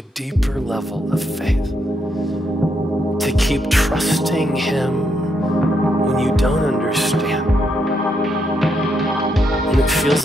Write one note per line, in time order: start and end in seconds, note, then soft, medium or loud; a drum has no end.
0.32 1.42 G#3 medium
0.32 1.43 C4 medium
0.36 10.21 F2 medium
0.36 10.21 D#3 medium
0.36 10.21 G#3 medium
0.36 1.45 D#4 medium
0.36 10.21 G#4 medium
0.36 kick medium
0.36 ride medium
0.41 1.47 G4 medium
0.56 ride soft
0.73 ride medium
0.95 snare soft
1.11 snare medium
1.11 ride medium
1.32 ride soft
1.44 3.29 G#3 medium
1.44 3.31 C4 medium
1.48 3.32 D#4 medium
1.48 3.34 G4 medium
1.48 kick medium
1.48 ride medium
1.86 ride medium
2.23 open hi-hat medium
2.61 snare loud
2.61 ride medium
2.82 snare soft
2.97 snare soft
2.97 ride medium
3.18 ride soft
3.31 4.42 G#3 medium
3.31 4.43 C4 medium
3.35 4.44 D#4 medium
3.35 kick loud
3.35 ride medium
3.39 4.46 A#4 medium
3.72 kick medium
3.72 ride medium
3.95 snare soft
4.10 snare medium
4.10 ride medium
4.33 snare soft
4.45 4.69 G#3 medium
4.45 4.69 C4 medium
4.45 4.70 D#4 medium
4.45 4.71 G4 medium
4.45 ride medium
4.69 ride soft
4.86 ride medium
5.07 ride soft
5.23 ride medium
5.40 6.30 G#3 medium
5.40 6.31 C4 medium
5.44 6.33 D#4 medium
5.44 6.34 G4 loud
5.44 ride soft
5.61 snare loud
5.61 ride medium
5.84 snare medium
5.99 ride medium
6.31 7.42 G#3 medium
6.31 7.43 C4 medium
6.36 7.45 D#4 medium
6.36 7.46 G4 medium
6.36 kick loud
6.36 ride medium
6.58 ride soft
6.74 ride medium
6.96 snare soft
7.12 snare loud
7.12 ride medium
7.32 ride soft
7.45 9.30 G#3 medium
7.45 9.31 C4 medium
7.45 kick medium
7.49 9.33 D#4 medium
7.49 ride medium
7.54 9.34 G4 medium
7.87 ride medium
8.24 open hi-hat medium
8.61 snare loud
8.61 ride medium
8.83 snare soft
8.99 snare soft
8.99 ride medium
9.20 ride soft
9.33 10.21 G#3 medium
9.33 10.21 C4 medium
9.33 kick loud
9.33 ride medium
9.39 10.21 D#4 medium
9.39 10.21 A#4 medium
9.74 kick medium
9.74 ride medium
9.95 snare medium
10.10 snare loud
10.10 ride medium